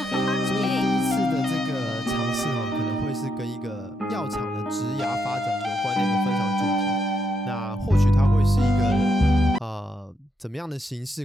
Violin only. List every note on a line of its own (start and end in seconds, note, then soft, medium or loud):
0.00 0.65 D#5 medium
0.64 1.13 G5 medium
1.11 1.46 F5 medium
1.44 1.75 D#5 medium
1.77 3.01 D#5 medium
4.99 5.66 F5 medium
5.65 6.29 G5 medium
6.31 7.56 G5 medium
8.59 8.93 F5 medium
8.91 9.57 G5 medium